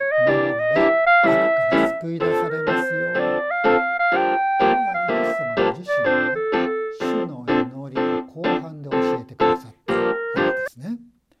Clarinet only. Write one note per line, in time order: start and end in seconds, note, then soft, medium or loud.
0.00 0.13 C#5 medium
0.12 0.31 D#5 loud
0.29 0.61 D5 medium
0.60 0.77 D#5 loud
0.76 1.06 E5 loud
1.06 1.28 F5 loud
1.26 2.03 E5 loud
2.21 2.51 A4 medium
2.50 2.71 A#4 medium
2.70 3.21 C5 medium
3.19 3.52 D5 medium
3.51 3.96 F5 loud
3.99 4.18 F5 medium
4.16 4.92 G5 medium
4.94 5.11 F5 medium
5.09 5.56 E5 medium
5.88 6.07 D5 medium
6.06 6.35 C5 medium
6.36 6.96 A4 medium
9.88 10.38 A#4 medium
10.36 10.68 C5 medium